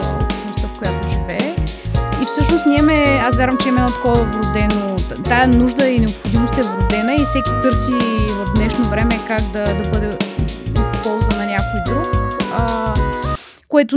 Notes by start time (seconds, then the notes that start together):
Already playing: B3 D#4 F#4 G#4
0.02 C#2, closed hi-hat, tambourine
0.20 kick, closed hi-hat
0.30 snare, closed hi-hat, tambourine
0.48 closed hi-hat
0.57 kick, open hi-hat, tambourine
0.75 closed hi-hat
0.84 D#2 C#4 F4 F#4 A#4, closed hi-hat, tambourine
1.02 D#2, closed hi-hat
1.12 kick, closed hi-hat
1.30 closed hi-hat
1.39 snare, closed hi-hat, tambourine
1.57 D#3, kick, closed hi-hat
1.67 open hi-hat, tambourine
1.85 A1, closed hi-hat
1.94 A#1 C#4 F4 G#4 A#4, kick, closed hi-hat, tambourine
2.12 snare, closed hi-hat
2.22 A#4, closed hi-hat, tambourine
2.40 G#1, kick, closed hi-hat
2.49 F5, snare, closed hi-hat, tambourine
2.68 closed hi-hat
2.77 A#1 D#5, kick, open hi-hat, tambourine
2.96 closed hi-hat
3.04 G#1 B3 D#4 F#4 A#4, closed hi-hat, tambourine
3.23 closed hi-hat
3.33 G#2, kick, closed hi-hat
3.42 D#5
3.51 C#5, closed hi-hat
3.60 muted fingered electric bass stroke, snare, closed hi-hat, tambourine
3.78 B1, kick, closed hi-hat
3.87 B4, open hi-hat, tambourine
4.06 C2, closed hi-hat
4.14 C#2 B3 D#4 F#4 G#4, kick, closed hi-hat, tambourine
4.33 closed hi-hat
4.43 C#2, closed hi-hat, tambourine
4.60 kick, closed hi-hat
4.70 snare, closed hi-hat, tambourine
4.88 closed hi-hat
4.98 kick, open hi-hat, tambourine
5.16 closed hi-hat
5.24 D#2 C#4 F4 F#4 A4, closed hi-hat, tambourine
5.33 A#4
5.43 D#2, closed hi-hat
5.52 kick, closed hi-hat
5.71 closed hi-hat
5.79 snare, closed hi-hat, tambourine
5.98 D#3, kick, closed hi-hat
6.07 open hi-hat, tambourine
6.25 A1, snare, closed hi-hat
6.34 A#1 C#4 F4 G#4 A#4, kick, closed hi-hat, tambourine
6.53 snare, closed hi-hat
6.62 A#4, closed hi-hat, tambourine
6.80 G#1, kick, closed hi-hat
6.90 F5, snare, closed hi-hat, tambourine
7.08 closed hi-hat
7.18 A#1 D#5, kick, open hi-hat, tambourine
7.36 closed hi-hat
7.45 G#1 A#3 D#4 F#4 A#4, closed hi-hat, tambourine
7.51 B3
7.64 closed hi-hat
7.73 G#2, kick, closed hi-hat
7.91 C#5, closed hi-hat
8.00 muted fingered electric bass stroke, snare, closed hi-hat, tambourine
8.19 B1, kick, closed hi-hat
8.28 B4, open hi-hat, tambourine
8.46 C2, closed hi-hat
8.55 C#2 B3 D#4 F#4 G#4, kick, closed hi-hat, tambourine
8.74 snare, closed hi-hat
8.83 C#2, closed hi-hat, tambourine
9.01 kick, closed hi-hat
9.11 snare, closed hi-hat, tambourine
9.29 closed hi-hat
9.38 kick, open hi-hat, tambourine
9.56 closed hi-hat
9.65 D#2 C#4 F4 F#4 A#4, closed hi-hat, tambourine
9.84 D#2, closed hi-hat
9.93 kick, closed hi-hat
10.11 closed hi-hat
10.20 snare, closed hi-hat, tambourine
10.39 D#3, kick, closed hi-hat
10.48 open hi-hat, tambourine
10.66 A1, closed hi-hat
10.75 A#1 C#4 F4 G#4 A#4, kick, closed hi-hat, tambourine
10.93 snare, closed hi-hat
11.03 A#4, closed hi-hat, tambourine
11.21 G#1, kick, closed hi-hat
11.30 F5, snare, closed hi-hat, tambourine
11.49 closed hi-hat
11.58 A#1, kick, open hi-hat, tambourine
11.76 closed hi-hat
11.85 G#1 B3 D#4 F#4 B4 C#5, closed hi-hat, tambourine
12.04 closed hi-hat
12.13 G#2, kick, closed hi-hat
12.31 closed hi-hat
12.40 B4, muted fingered electric bass stroke, snare, closed hi-hat, tambourine
12.59 B1, kick, closed hi-hat
12.68 open hi-hat, tambourine
12.86 C2, closed hi-hat
12.95 C#2 B3 D#4 F#4 G#4 B4, kick, closed hi-hat, tambourine
13.13 closed hi-hat
13.22 C#2 D#5, closed hi-hat, tambourine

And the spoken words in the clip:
а, общността, в която живее. И всъщност ние ме, аз вярвам, че има едно такова вродено, тая нужда и необходимост е вродена и всеки търси в днешно време как да, да бъде от полза на някой друг, а, което